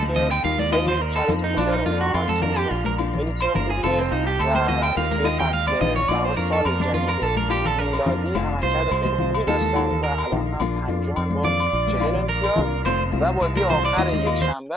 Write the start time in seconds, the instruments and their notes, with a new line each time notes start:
Already playing: fingered electric bass D2, tonewheel organ D#5 F5 A5
0.03 high conga
0.14 nylon-string guitar A3 C4, clean electric guitar D#5, low conga
0.31 clean electric guitar G5, low agogo
0.43 fingered electric bass D#2, nylon-string guitar D#3 A#3 D#4 F4, tonewheel organ D#5 A#5, clean electric guitar F5
0.58 clean electric guitar D5, high conga
0.72 nylon-string guitar A#3 D#4 F4, clean electric guitar D#5, low agogo
0.86 clean electric guitar C5, low conga
1.01 clean electric guitar A#4
1.16 clean electric guitar A4, low agogo
1.28 fingered electric bass F2, nylon-string guitar A#3 D#4 F4, low conga
1.44 clean electric guitar D#4
1.57 fingered electric bass A#1, nylon-string guitar F3 A#3 D4 F4, clean electric guitar D4, tonewheel organ D5 F5, low agogo
1.72 clean electric guitar D#4
1.86 fingered electric bass F2, nylon-string guitar A#3 D4 F4, clean electric guitar F4
2.01 clean electric guitar F#4
2.14 fingered electric bass F2, clean electric guitar F4, low agogo
2.28 clean electric guitar A4, high conga
2.41 nylon-string guitar A#3 D4 F4, clean electric guitar A#4, low conga
2.57 clean electric guitar G4, low agogo
2.71 fingered electric bass A#1, clean electric guitar F4
2.85 clean electric guitar A#4, high conga
2.98 nylon-string guitar A#3 D4 F4, low agogo
3.14 low conga
3.41 clean electric guitar C5, low agogo
3.54 fingered electric bass G1, nylon-string guitar A#3 D4 F4, clean electric guitar A#4, low conga
3.70 clean electric guitar G#4
3.83 fingered electric bass F1, nylon-string guitar D#3 A3 C4 F4, clean electric guitar A4, tonewheel organ D#5 A5, low agogo
3.99 clean electric guitar C4
4.11 fingered electric bass C2, nylon-string guitar C4 F4, clean electric guitar D#4, muted nylon-string guitar stroke
4.27 clean electric guitar G4
4.39 fingered electric bass D2, clean electric guitar A4, low agogo
4.55 clean electric guitar C5, high conga
4.68 nylon-string guitar A3 C4 F4, clean electric guitar D#5, low conga
4.82 clean electric guitar G5, low agogo
4.96 fingered electric bass D#2, nylon-string guitar D#3 A#3 D#4 F4, clean electric guitar F5, tonewheel organ F5 A#5
5.11 clean electric guitar A#4, high conga
5.24 nylon-string guitar A#3 D#4 F4, clean electric guitar D#5, low agogo
5.40 clean electric guitar G5, low conga
5.53 clean electric guitar F5, high conga
5.67 clean electric guitar D5, high conga, low agogo
5.80 fingered electric bass A#1, nylon-string guitar A#3 D#4 F4, clean electric guitar D#5, low conga
5.96 clean electric guitar C#5, low conga
6.08 fingered electric bass A#1, nylon-string guitar F3 A#3 D4 F4, clean electric guitar D5, tonewheel organ D5 A#5, low agogo
6.24 clean electric guitar C5
6.37 fingered electric bass F2, nylon-string guitar A#3 D4 F4, clean electric guitar A#4
6.53 clean electric guitar A4
6.65 fingered electric bass F2, clean electric guitar A#4, low agogo
6.80 clean electric guitar D4, high conga
6.93 nylon-string guitar A#3 D4 F4, clean electric guitar F4, low conga
7.08 clean electric guitar A#4, low agogo
7.22 fingered electric bass A#1, clean electric guitar A4
7.36 clean electric guitar A#4, high conga
7.50 nylon-string guitar A#3 D4 F4, clean electric guitar G4, low agogo
7.64 clean electric guitar A4, low conga
7.79 clean electric guitar A#4
7.93 low agogo
8.06 fingered electric bass F2, nylon-string guitar A#3 D4 F4, low conga
8.34 fingered electric bass F1, nylon-string guitar D#3 A3 C4 F4, tonewheel organ D#5 A5, low agogo
8.63 fingered electric bass C2, nylon-string guitar A3 C4 F4, clean electric guitar C5
8.91 fingered electric bass C2, low agogo
9.05 high conga
9.18 nylon-string guitar A3 C4 F4, low conga
9.35 low agogo
9.47 fingered electric bass D#2, nylon-string guitar D#3 A#3 D#4 F4, clean electric guitar A4
9.61 high conga
9.74 nylon-string guitar A#3 D#4 F4, low agogo
9.90 low conga
10.04 clean electric guitar A#4
10.18 low agogo
10.32 fingered electric bass A#1, nylon-string guitar A#3 D#4 F4, low conga
10.60 fingered electric bass A#1, nylon-string guitar F3 A#3 D4 F4, tonewheel organ D5, low agogo
10.88 fingered electric bass F2, nylon-string guitar A#3 D4 F4
11.16 fingered electric bass F2, low agogo
11.31 high conga
11.44 nylon-string guitar A#3 D4 F4, clean electric guitar D5, low conga
11.60 low agogo
11.73 fingered electric bass A#1
11.88 high conga
12.00 nylon-string guitar A#3 D4 F4, low agogo
12.15 low conga
12.29 clean electric guitar A#4
12.44 low agogo
12.56 fingered electric bass C2, nylon-string guitar A#3 D4 F4, low conga
12.85 fingered electric bass F1, nylon-string guitar D#3 A3 C4 F4, clean electric guitar C5, tonewheel organ D#5 A5, low agogo
13.12 fingered electric bass C2, nylon-string guitar A3 C4 F4, high conga
13.41 fingered electric bass C2, low agogo
13.57 clean electric guitar A#4, high conga
13.70 nylon-string guitar A3 C4 F4, clean electric guitar C5, low conga
13.84 clean electric guitar D5, low agogo
13.97 fingered electric bass D#2, nylon-string guitar D#3 A#3 D#4 F4, clean electric guitar D#5, tonewheel organ A#5
14.13 high conga
14.25 nylon-string guitar A#3 F4, muted nylon-string guitar stroke, low agogo
14.41 clean electric guitar C5, low conga